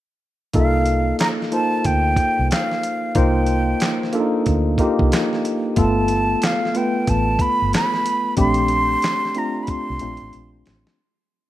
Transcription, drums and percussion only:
0.53 kick, closed hi-hat
0.86 closed hi-hat
1.19 snare, clap, closed hi-hat
1.42 snare
1.52 closed hi-hat
1.84 kick, closed hi-hat
2.16 kick, closed hi-hat
2.51 snare, clap, closed hi-hat
2.72 snare
2.83 closed hi-hat
3.15 kick, closed hi-hat
3.46 closed hi-hat
3.80 snare, clap, closed hi-hat
4.03 snare
4.13 closed hi-hat
4.46 kick, closed hi-hat
4.78 kick, closed hi-hat
4.99 kick
5.12 snare, clap, closed hi-hat
5.33 snare
5.45 closed hi-hat
5.76 kick, closed hi-hat
6.08 closed hi-hat
6.42 snare, clap, closed hi-hat
6.65 snare
6.75 closed hi-hat
7.07 kick, closed hi-hat
7.39 kick, closed hi-hat
7.73 snare, clap, closed hi-hat
7.94 snare
8.06 closed hi-hat
8.37 kick, closed hi-hat
8.54 closed hi-hat
8.68 closed hi-hat
9.02 snare, clap, closed hi-hat
9.25 snare
9.35 closed hi-hat
9.67 kick, closed hi-hat
9.99 closed hi-hat
10.17 closed hi-hat
10.33 closed hi-hat
10.66 snare, open hi-hat
10.87 snare

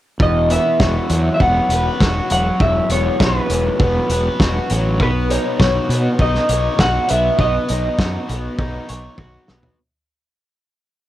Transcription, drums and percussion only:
0.20 kick
0.50 closed hi-hat
0.80 kick, snare
1.10 closed hi-hat
1.40 kick
1.70 closed hi-hat
2.00 kick, snare
2.30 closed hi-hat
2.60 kick
2.90 closed hi-hat
3.20 kick, snare
3.50 closed hi-hat
3.80 kick
4.10 closed hi-hat
4.40 kick, snare
4.70 closed hi-hat
5.00 kick
5.30 closed hi-hat
5.60 kick, snare
5.90 closed hi-hat
6.19 kick
6.35 snare
6.49 closed hi-hat
6.79 kick, snare
7.09 closed hi-hat
7.39 kick
7.69 closed hi-hat
7.99 kick, snare
8.29 closed hi-hat
8.59 kick
8.89 closed hi-hat
9.18 kick, high tom
9.48 snare
9.63 floor tom

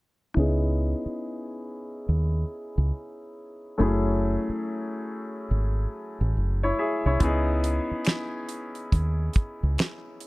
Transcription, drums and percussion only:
7.20 kick, closed hi-hat
7.64 closed hi-hat
8.05 finger snap, snare, closed hi-hat
8.49 closed hi-hat
8.75 closed hi-hat
8.92 kick, closed hi-hat
9.33 kick, closed hi-hat
9.78 finger snap, snare, closed hi-hat
10.20 closed hi-hat

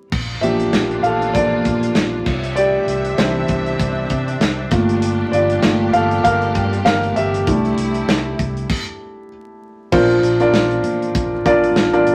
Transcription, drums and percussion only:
0.12 kick, crash
0.43 closed hi-hat
0.60 closed hi-hat
0.73 snare, closed hi-hat
0.91 closed hi-hat
1.04 closed hi-hat
1.22 closed hi-hat
1.35 kick, closed hi-hat
1.65 kick, closed hi-hat
1.83 closed hi-hat
1.95 snare, closed hi-hat
2.26 kick, snare, crash
2.44 closed hi-hat
2.56 closed hi-hat
2.88 closed hi-hat
3.05 closed hi-hat
3.18 snare, closed hi-hat
3.48 kick, closed hi-hat
3.66 closed hi-hat
3.80 kick, closed hi-hat
4.10 kick, closed hi-hat
4.28 closed hi-hat
4.41 snare, closed hi-hat
4.71 kick, snare, closed hi-hat
4.89 closed hi-hat
5.02 closed hi-hat
5.33 closed hi-hat
5.50 closed hi-hat
5.62 snare, closed hi-hat
5.93 closed hi-hat
6.11 closed hi-hat
6.25 kick, closed hi-hat
6.42 closed hi-hat
6.55 kick, closed hi-hat
6.73 closed hi-hat
6.86 snare, closed hi-hat
7.03 closed hi-hat
7.16 closed hi-hat
7.34 closed hi-hat
7.47 kick, closed hi-hat
7.65 closed hi-hat
7.78 closed hi-hat
7.94 closed hi-hat
8.09 snare, closed hi-hat
8.39 kick, closed hi-hat
8.57 closed hi-hat
8.70 kick, crash
9.92 kick, crash
10.10 closed hi-hat
10.23 closed hi-hat
10.40 closed hi-hat
10.54 snare
10.71 closed hi-hat
10.84 closed hi-hat
11.02 closed hi-hat
11.15 kick, closed hi-hat
11.46 kick, closed hi-hat
11.64 closed hi-hat
11.76 snare
11.93 closed hi-hat
12.07 closed hi-hat

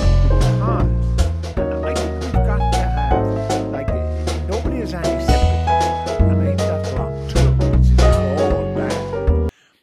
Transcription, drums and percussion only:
0.02 brush sweep
0.41 snare, hi-hat pedal
0.79 brush sweep, kick
1.18 snare, hi-hat pedal
1.43 snare
1.57 brush sweep, kick
1.95 snare, hi-hat pedal
2.21 snare
2.34 brush sweep, kick
2.72 snare, hi-hat pedal
3.11 brush sweep, kick
3.50 snare, hi-hat pedal
3.88 brush sweep, kick
4.27 snare, hi-hat pedal
4.51 snare
4.65 brush sweep, kick
5.04 snare, hi-hat pedal
5.29 kick, crash
5.42 brush sweep
5.80 snare, hi-hat pedal
6.06 snare
6.19 brush sweep, kick
6.58 snare, hi-hat pedal
6.83 snare
6.96 brush sweep, kick
7.35 snare, hi-hat pedal
7.60 snare
7.73 brush sweep, kick
7.98 snare, ride
8.12 hi-hat pedal
8.37 snare
8.50 brush sweep, kick
8.90 snare, hi-hat pedal
9.28 brush sweep, kick

